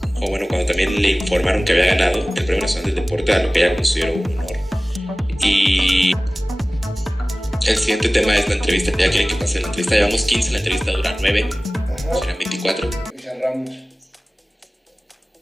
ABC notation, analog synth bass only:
X:1
M:4/4
L:1/16
Q:"Swing 16ths" 1/4=128
K:C
V:1 name="Analog synth bass" clef=bass
z2 A,,, z2 B,,, G,,, z A,,, z A,,, A,,,2 A,, A,,, A,,, | z2 A,,, z2 B,,, G,,, z A,,, A,,, A,, A,,, z A,,, z A,,, | z2 A,,, z2 B,,, G,,, z A,,, z4 C,, G,,, z | z2 A,,, z2 B,,, G,,, z A,,, A,,, A,, A,,, z A,,, z A,,, |
z2 A,,, z2 B,,, G,,, z A,,, z A,,, A,,,2 A,, A,,, A,,, | z2 A,,, z2 B,,, G,,, z A,,, A,,, A,, A,,, z A,,, z A,,, | z2 A,,, z2 B,,, G,,, z A,,, z4 C,, G,,, z |]